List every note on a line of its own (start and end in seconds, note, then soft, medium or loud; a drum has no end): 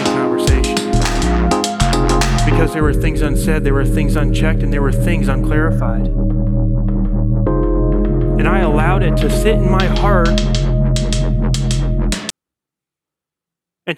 0.00 2.77 G#3 medium
0.00 2.77 F4 medium
0.00 0.45 D#5 medium
0.05 1.47 C4 medium
0.05 1.47 D#4 medium
0.05 1.47 F4 medium
0.05 1.47 G#4 medium
0.05 closed hi-hat medium
0.47 0.61 F1 medium
0.47 2.78 F5 medium
0.47 kick loud
0.47 closed hi-hat medium
0.64 closed hi-hat medium
0.77 snare medium
0.77 tambourine medium
0.93 1.19 D#1 loud
0.93 closed hi-hat soft
0.96 closed hi-hat soft
1.02 closed hi-hat soft
1.06 clap loud
1.06 closed hi-hat medium
1.11 closed hi-hat soft
1.15 closed hi-hat soft
1.22 1.48 A#1 medium
1.22 closed hi-hat medium
1.51 1.60 C4 loud
1.51 1.60 D#4 medium
1.51 1.59 F4 medium
1.51 1.60 G#4 loud
1.51 closed hi-hat soft
1.64 closed hi-hat medium
1.80 2.36 F1 medium
1.80 clap soft
1.80 closed hi-hat medium
1.93 2.04 C4 medium
1.93 2.04 D#4 medium
1.93 2.04 F4 medium
1.93 2.04 G#4 loud
1.93 tambourine medium
2.09 2.18 C4 medium
2.09 2.18 D#4 medium
2.09 2.18 F4 medium
2.09 2.18 G#4 medium
2.09 closed hi-hat soft
2.22 clap loud
2.22 closed hi-hat medium
2.38 2.65 D#1 medium
2.38 closed hi-hat medium
2.51 2.62 C4 medium
2.51 2.62 D#4 medium
2.51 2.62 F4 medium
2.51 2.62 G#4 medium
2.80 7.44 D#1 medium
2.80 7.43 G3 medium
2.80 7.42 D#4 medium
2.80 7.43 D#4 medium
2.80 7.43 G4 medium
2.80 7.43 A#4 medium
2.80 7.43 C#5 medium
2.80 closed hi-hat medium
2.80 impact medium
3.26 closed hi-hat soft
3.38 closed hi-hat medium
3.55 closed hi-hat soft
3.97 closed hi-hat medium
4.13 closed hi-hat soft
4.55 closed hi-hat medium
4.71 closed hi-hat soft
5.13 closed hi-hat medium
5.30 closed hi-hat medium
5.59 closed hi-hat soft
5.72 closed hi-hat medium
5.88 closed hi-hat soft
6.30 closed hi-hat medium
6.47 closed hi-hat soft
6.88 closed hi-hat medium
7.05 closed hi-hat medium
7.46 12.10 F1 medium
7.46 12.09 G#3 medium
7.46 12.09 D#4 medium
7.46 12.09 F4 medium
7.46 12.09 G#4 medium
7.46 12.09 C5 medium
7.46 12.09 D#5 medium
7.46 closed hi-hat medium
7.63 closed hi-hat medium
7.92 closed hi-hat soft
8.05 closed hi-hat medium
8.21 closed hi-hat soft
8.63 closed hi-hat medium
8.80 closed hi-hat soft
9.21 closed hi-hat medium
9.30 closed hi-hat medium
9.80 closed hi-hat medium
9.96 closed hi-hat soft
10.26 closed hi-hat soft
10.38 closed hi-hat medium
10.55 closed hi-hat soft
10.96 closed hi-hat medium
11.13 closed hi-hat soft
11.54 closed hi-hat medium
11.71 closed hi-hat soft
12.12 12.30 C#4 medium
12.12 12.30 G4 medium
12.12 12.30 D#5 medium
12.12 snare soft
12.12 closed hi-hat medium
12.12 riser medium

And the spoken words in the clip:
in conversation. Because there were things unsaid, there were things unchecked, and there were things unclarified. And I allowed it to sit in my heart and